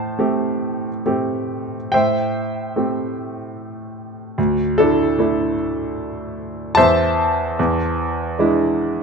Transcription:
Already playing: A2 C5 A5
0.19 A3 C4 G4
1.06 A3 C4 G4
1.92 A2 C5 E5 G5
2.76 A3 C4 G4
4.38 D2
4.78 D4 E4 A4
5.19 A3 D4 E4
6.75 E2 C5 E5 A5
7.59 E2
8.39 G#3 D4 E4

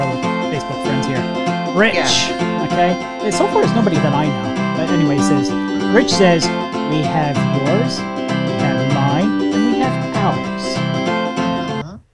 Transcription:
Already playing: F3 A3 C4 F4
0.10 C4 F4 C5
0.22 F3 A3 C4 F4 C5
0.41 C4 F4 C5
0.53 A3 C4 F4 C5
0.72 C4 F4 C5
0.84 F3 A3 C4 F4 C5
1.03 C4 F4 C5
1.15 F3 A3 C4 F4 C5
1.34 C4 F4 C5
1.46 F3 A3 C4 F4 C5
1.66 C4 F4 C5
1.77 A3 C4 F4 C5
1.96 C4 F4 C5
2.08 F3 A3 C4 F4 C5
2.27 C4 F4 C5
2.39 F3 A3 C4 F4 C5
2.58 C4 F4 C5
2.70 F3 A3 C4 F4 C5
2.89 C4 F4 C5
3.00 A3 C4 F4 C5
3.19 C4 F4 C5
3.32 F3 A3 C4 F4 C5
3.50 C4 F4 C5
3.62 C3 E3 G3 C4 E4 C5
3.82 G3 C4 E4 C5
3.94 C3 E3 G3 C4 E4 C5
4.12 G3 C4 E4 C5
4.24 G3 C4 E4 C5
4.43 G3 C4 E4 C5
4.55 C3 E3 G3 C4 E4 C5
4.75 G3 C4 E4 C5
4.87 G3 D4 G4 B4
5.05 D4 G4 B4
5.18 G3 D4 G4 B4
5.37 D4 G4 B4
5.49 G3 D4 G4 B4
5.68 D4 G4 B4
5.79 G3 D4 G4 B4
5.99 D4 G4 B4
6.11 F3 A3 C4 F4 C5
6.30 C4 F4 C5
6.41 F3 A3 C4 F4 C5
6.60 C4 F4 C5
6.72 A3 C4 F4 C5
6.92 C4 F4 C5
7.03 F3 A3 C4 F4 C5
7.22 C4 F4 C5
7.34 C3 E3 G3 C4 E4 C5
7.53 G3 C4 E4 C5
7.65 C3 E3 G3 C4 E4 C5
7.84 G3 C4 E4 C5
7.96 G3 C4 E4 C5
8.16 G3 C4 E4 C5
8.28 C3 E3 G3 C4 E4 C5
8.47 G3 C4 E4 C5
8.59 C3 E3 G3 C4 E4 C5
8.78 G3 C4 E4 C5
8.90 C3 E3 G3 C4 E4 C5
9.08 G3 C4 E4 C5
9.20 G3 D4 G4 B4
9.39 D4 G4 B4
9.51 G3 D4 G4 B4
9.71 D4 G4 B4
9.82 C3 E3 G3 C4 E4 C5
10.01 G3 C4 E4 C5
10.14 C3 E3 G3 C4 E4 C5
10.32 G3 C4 E4 C5
10.44 G3 C4 E4 C5
10.63 G3 C4 E4 C5
10.75 C3 E3 G3 C4 E4 C5
10.94 G3 C4 E4 C5
11.05 F3 A3 C4 F4 C5
11.25 C4 F4 C5
11.36 F3 A3 C4 F4 C5
11.56 C4 F4 C5
11.68 A3 C4 F4 C5

